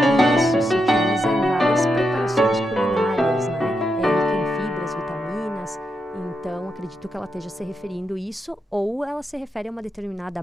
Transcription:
Already playing: D5
0.03 C#4
0.19 B2 D4 F#5
0.36 E4
0.54 A2 C#5
0.70 F#4
0.88 A2 D4 F#5
1.24 C#3 E4
1.43 F#4
1.60 B2 D4 D5
1.78 E4
1.97 F#4
2.17 G4
2.37 A2 A4 C#5
2.76 G2 B4
2.96 A4
3.18 B2 G4 E5
3.60 A2 F#4
3.81 E4
4.03 D3 D4 F#4 D5
4.07 A3

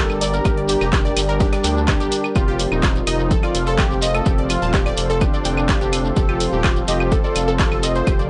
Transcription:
Already playing: G3 D4 G4 A4 A#4 D5 A#5
0.09 G1, snare, claves, shekere
0.21 D5, closed hi-hat, open hi-hat, shekere
0.33 A#4, closed hi-hat, shekere
0.45 G1 G3 D4 G4, kick, closed hi-hat, claves, shekere
0.57 D5, closed hi-hat
0.69 G4, closed hi-hat, open hi-hat, shekere
0.81 F1 A#5, snare, claves, shekere
0.93 G4, kick, snare, clap, closed hi-hat, shekere
1.05 D5, snare, shekere
1.17 G1 G3 D4 G4, closed hi-hat, open hi-hat, claves, shekere
1.29 A#4, shekere
1.40 D4 G4, kick, snare, closed hi-hat, shekere
1.53 D5, snare, closed hi-hat, claves, shekere
1.64 D2 G5, snare, closed hi-hat, open hi-hat, shekere
1.76 G3 D4 G4, shekere
1.88 G4, kick, snare, clap, closed hi-hat, open hi-hat, claves, shekere
2.00 G1 G4, closed hi-hat, shekere
2.12 closed hi-hat, open hi-hat, shekere
2.24 claves, shekere
2.36 F1 F3 C4 F4 G4 A4 C5 F5 C6, kick, closed hi-hat, claves, shekere
2.48 G4
2.59 closed hi-hat, open hi-hat, shekere
2.72 D#1 D#4, claves, shekere
2.83 F4, kick, snare, clap, closed hi-hat, shekere
2.96 closed hi-hat, shekere
3.07 F1 F3 C4 D#4 F4 D#5, closed hi-hat, open hi-hat, claves, shekere
3.19 shekere
3.31 A4, kick, closed hi-hat, shekere
3.43 F4 D5, claves, shekere
3.55 F1, closed hi-hat, open hi-hat, shekere
3.66 A4, closed hi-hat, shekere
3.78 G4, kick, snare, clap, closed hi-hat, claves, shekere
3.91 F1, snare, shekere
4.02 D#5, closed hi-hat, open hi-hat, shekere
4.14 A4, closed hi-hat, claves, shekere
4.26 F1 F3 C4 F4 G4, kick, closed hi-hat, shekere
4.38 D5, closed hi-hat
4.50 F4, closed hi-hat, open hi-hat, claves, shekere
4.62 D#1 A5, snare, shekere
4.74 G4, kick, snare, clap, closed hi-hat, shekere
4.86 D5, snare, claves, shekere
4.97 F1 F3 C4 F4, closed hi-hat, open hi-hat, shekere
5.10 A4, shekere
5.21 D4 G4, kick, closed hi-hat, claves, shekere
5.34 D5, shekere
5.45 F1 G5, closed hi-hat, open hi-hat, shekere
5.57 claves, shekere
5.69 G4, kick, snare, clap, closed hi-hat, open hi-hat, shekere
5.81 F1 G4, closed hi-hat, shekere
5.93 closed hi-hat, open hi-hat, claves, shekere
6.05 shekere
6.16 F1 F3 C4 F4 G4 A4, kick, closed hi-hat, shekere
6.29 G4, claves
6.40 closed hi-hat, open hi-hat, shekere
6.52 D#1 G4, shekere
6.64 F4, kick, snare, clap, closed hi-hat, claves, shekere
6.76 closed hi-hat, shekere
6.88 F1 F3 C4 F4 G4 D#5, closed hi-hat, open hi-hat, shekere
7.00 claves, shekere
7.11 A4, kick, closed hi-hat, shekere
7.24 A4 D5, shekere
7.36 F1, closed hi-hat, open hi-hat, claves, shekere
7.48 A4, shekere
7.59 G4 A4, kick, snare, clap, closed hi-hat, shekere
7.71 F1, snare, claves, shekere
7.83 D#5, closed hi-hat, open hi-hat, shekere
7.95 C5, closed hi-hat, shekere
8.07 F1 F3 C4 F4 G4, kick, closed hi-hat, noise sweep, claves, shekere
8.19 D5, closed hi-hat, shekere

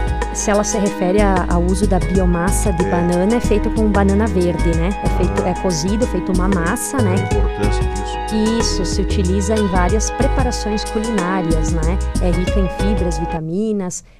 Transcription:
Already playing: G#1 G#3 D#4 F#4 G#4 B4 C#5 A#5
0.07 G#5, kick, high conga, low conga, shaker
0.22 cross-stick, open hi-hat, shaker
0.40 G#4, high bongo
0.54 shaker
0.72 B4, open hi-hat, high bongo, shaker
0.86 D#4, open hi-hat, shaker
1.18 F#1, shaker
1.36 kick, cross-stick, open hi-hat, shaker
1.50 B1, open hi-hat, shaker
1.69 open hi-hat
1.82 F#1, shaker
2.01 C#5, high conga, low conga, shaker
2.15 G#1 B3 D#4 G#4, kick, open hi-hat, shaker
2.33 G#5
2.47 G#1 F#4, low conga, shaker
2.65 G#5, kick, low conga, shaker
2.80 cross-stick, open hi-hat, shaker
2.97 G#4, high bongo
3.12 shaker
3.30 B4, open hi-hat, high bongo, shaker
3.44 D#1 D#4, open hi-hat, shaker
3.62 high bongo, high conga
3.76 kick, shaker
3.94 D#2, cross-stick, open hi-hat, shaker
4.09 open hi-hat, shaker
4.26 open hi-hat, high bongo
4.41 shaker
4.59 G#1 C#5, shaker
4.73 G#4, kick, open hi-hat, shaker
4.91 G#5, open hi-hat
5.05 G#1 F#4, low conga, shaker
5.23 G#5, kick, open hi-hat, high conga, low conga, shaker
5.37 cross-stick, open hi-hat, shaker
5.55 G#4, open hi-hat, high bongo
5.70 shaker
5.88 B4, kick, open hi-hat, high bongo, shaker
6.02 D#4, kick, open hi-hat, shaker
6.34 F#1, shaker
6.52 kick, cross-stick, open hi-hat, shaker
6.66 G#4, open hi-hat, shaker
6.84 open hi-hat
6.99 G#2 B4, shaker
7.17 F#5, open hi-hat, high conga, low conga, shaker
7.31 G#1 G#3 D#4 G#4 B4 A#5, kick, open hi-hat, shaker
7.49 G#5
7.63 G#1 F#4, low conga, shaker
7.81 G#5, kick, low conga, shaker
7.96 open hi-hat, shaker
8.14 G#4, high bongo
8.28 shaker
8.46 B4, open hi-hat, high bongo, shaker
8.60 D#1 D#4 G#4, cross-stick, open hi-hat, shaker
8.78 high conga
8.92 kick, high bongo, shaker
9.10 D#2, open hi-hat, shaker
9.25 open hi-hat, shaker
9.43 open hi-hat
9.56 B4, high bongo, shaker
9.75 G#1 C#5, shaker
9.89 G#4, kick, open hi-hat, shaker
10.07 G#5
10.20 G#1 F#4, low conga, shaker
10.39 G#5, kick, high conga, low conga, shaker
10.54 open hi-hat, shaker
10.72 G#4
10.86 shaker
11.04 B4, open hi-hat, high bongo, shaker
11.18 D#4, cross-stick, open hi-hat, shaker
11.50 F#1, shaker
11.68 kick, open hi-hat, shaker
11.82 B1, open hi-hat, shaker
12.01 open hi-hat
12.15 F#1, shaker
12.33 C#5, high conga, low conga, shaker
12.47 G#1 B3 G#4 C#5, kick, open hi-hat, shaker
12.65 G#5
12.79 G#1 F#4 B4, low conga, shaker
12.97 G#5, kick, low conga, shaker
13.12 open hi-hat, shaker
13.30 G#4, high bongo

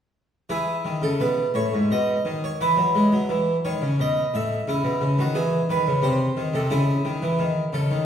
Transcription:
0.49 E3 E4 G#4
0.85 D#3
1.02 C#3 A4
1.20 B2 B4
1.54 A2 C#5
1.74 G#2
1.91 B2 D#5
2.25 D#3
2.44 C#5
2.61 E3 E4 B4
2.77 F#3
2.95 G#3
3.12 F#3
3.29 E3
3.65 D#3 C#5
3.82 C#3
4.00 B2 D#5
4.34 A2 E5
4.68 C#3 E4
4.84 B2
5.01 C#3
5.18 D#3 F#4
5.34 E3 G#4
5.69 D#3 B4
5.87 C#3
6.02 C3 C5
6.37 D#3
6.54 C3 A4
6.70 C#3 E4 G#4
7.05 D#3
7.22 E3
7.39 D#3
7.73 C#3 A4
7.91 D#3

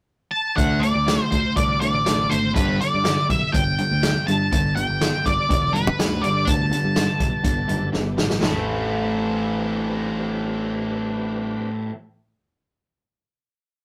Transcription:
0.31 A5
0.56 D2 D3 A3 D4 F#5, kick, closed hi-hat
0.80 D3 A3 D5, closed hi-hat
0.95 D2
1.06 D3 A3, snare, closed hi-hat
1.22 C5
1.31 D2 D3 A3 C5, kick, closed hi-hat
1.56 C2 D3 A3 D5, kick, closed hi-hat
1.80 D3 A3 D5, closed hi-hat
1.94 A1
2.06 D3 A3, snare, closed hi-hat
2.30 G#1 D3 A3 C5, closed hi-hat
2.54 G1 G2 D3 G3 B4, kick, closed hi-hat
2.81 G2 D3 D5, closed hi-hat
2.94 G2
3.04 G2 D3, snare, closed hi-hat
3.30 B1 G2 D3 E5, kick, closed hi-hat
3.52 G1 G2 D3 G5, kick, closed hi-hat
3.78 G2 D3, closed hi-hat
3.91 D2
4.02 G2 D3, snare, closed hi-hat
4.27 G2 D3 A5, closed hi-hat
4.50 G1 G2 D3 B3 D4 G4 A4, kick, closed hi-hat
4.76 G2 D3 G5, closed hi-hat
4.89 G1
5.01 G2 D3, snare, closed hi-hat
5.26 G1 G2 D3 D5, kick, closed hi-hat
5.50 E1 G2 D3, kick, closed hi-hat
5.73 G2 D3 B4, closed hi-hat
5.87 D2
5.99 G2 D3, snare, closed hi-hat
6.22 G2 D3 D5, closed hi-hat
6.45 D2 G2 A5, kick, closed hi-hat
6.49 D3
6.72 G2 D3, closed hi-hat
6.84 G2
6.96 G2 D3, snare, closed hi-hat
7.20 B1 G2 D3, kick, closed hi-hat
7.44 G1 G2 D3, kick, closed hi-hat
7.69 F#1 G2 D3, closed hi-hat
7.93 G1 G2 D3, snare
8.18 A1 G2 D3, snare
8.30 snare
8.41 A1 A2 E3 A3 C4 C#4 D#4 E4 G#4 C5, snare, floor tom
8.58 C4 D4 G4 B4

